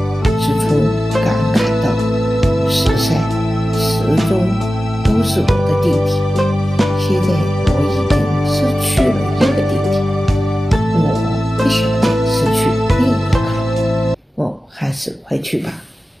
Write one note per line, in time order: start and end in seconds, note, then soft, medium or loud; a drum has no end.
0.00 0.22 G1 medium
0.00 0.21 D3 medium
0.00 0.27 G3 medium
0.00 0.27 D4 medium
0.00 0.21 B4 medium
0.00 0.21 D5 medium
0.00 0.22 F#5 medium
0.00 0.21 D6 medium
0.22 2.39 A1 loud
0.22 1.08 A3 medium
0.22 1.15 A4 medium
0.22 2.84 A5 medium
0.22 kick loud
0.22 closed hi-hat medium
0.26 5.45 C4 medium
0.26 5.45 E5 medium
0.26 5.45 E6 medium
0.66 1.53 E4 soft
0.66 closed hi-hat medium
1.10 1.97 A3 medium
1.10 snare soft
1.10 closed hi-hat medium
1.15 1.55 C5 medium
1.54 2.40 E4 soft
1.54 snare loud
1.54 closed hi-hat medium
1.60 2.89 B4 loud
1.99 3.69 A3 medium
1.99 closed hi-hat soft
2.42 2.84 G1 medium
2.42 3.28 E4 soft
2.42 kick medium
2.42 closed hi-hat medium
2.85 5.01 A1 loud
2.85 5.44 E3 medium
2.85 8.05 G5 medium
2.85 kick loud
2.85 closed hi-hat medium
2.89 4.15 A4 medium
3.29 4.16 E4 soft
3.29 closed hi-hat soft
3.73 4.59 A3 medium
3.73 closed hi-hat medium
4.17 5.03 E4 soft
4.17 snare loud
4.17 closed hi-hat medium
4.60 5.45 A3 medium
4.60 closed hi-hat soft
5.04 5.46 F#1 medium
5.04 5.47 E4 soft
5.04 kick medium
5.04 closed hi-hat medium
5.48 7.62 G1 loud
5.48 6.33 G3 medium
5.48 10.68 G4 medium
5.48 6.38 B4 medium
5.48 10.67 D5 medium
5.48 10.68 D6 medium
5.48 kick loud
5.48 closed hi-hat medium
5.92 6.78 D4 soft
5.92 closed hi-hat medium
6.35 7.22 G3 medium
6.35 6.50 C5 medium
6.35 snare soft
6.35 closed hi-hat medium
6.79 7.64 D4 medium
6.79 8.11 B4 medium
6.79 snare loud
6.79 closed hi-hat medium
7.23 8.93 G3 medium
7.23 closed hi-hat soft
7.66 8.08 F#1 medium
7.66 8.53 D4 soft
7.66 kick medium
7.66 closed hi-hat medium
8.10 10.24 G1 loud
8.10 10.67 D3 medium
8.10 8.98 D5 medium
8.10 10.69 F#5 medium
8.10 kick loud
8.10 closed hi-hat medium
8.55 9.39 D4 soft
8.55 closed hi-hat medium
8.97 9.83 G3 medium
8.97 9.10 E5 medium
8.97 kick medium
8.97 closed hi-hat medium
9.40 10.27 D4 soft
9.40 10.72 D5 loud
9.40 snare loud
9.40 closed hi-hat medium
9.84 10.69 G3 medium
9.84 closed hi-hat soft
10.28 10.69 G1 medium
10.28 10.70 D4 medium
10.28 kick medium
10.28 closed hi-hat medium
10.71 12.85 A1 loud
10.71 11.57 A3 medium
10.71 14.15 C4 medium
10.71 11.59 A4 medium
10.71 14.15 E5 medium
10.71 14.15 A5 medium
10.71 14.15 E6 medium
10.71 kick loud
10.71 closed hi-hat medium
11.15 12.00 E4 soft
11.15 closed hi-hat medium
11.58 12.44 A3 medium
11.58 12.03 C5 medium
11.58 closed hi-hat medium
12.02 12.88 E4 medium
12.02 12.43 B4 medium
12.02 snare loud
12.02 closed hi-hat medium
12.45 14.15 A3 medium
12.45 12.90 A4 medium
12.45 closed hi-hat soft
12.90 13.30 G1 medium
12.90 13.76 E4 medium
12.90 13.02 B4 medium
12.90 kick medium
12.90 closed hi-hat medium
13.32 14.15 A1 medium
13.32 14.15 E3 medium
13.32 14.15 C5 medium
13.32 kick loud
13.32 closed hi-hat medium
13.76 14.15 E4 soft
13.76 closed hi-hat medium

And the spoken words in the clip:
石冲感慨道：“实在。”始终都是我的弟弟，现在我已经失去了一个弟弟，我不想再失去另一个了，我还是回去吧。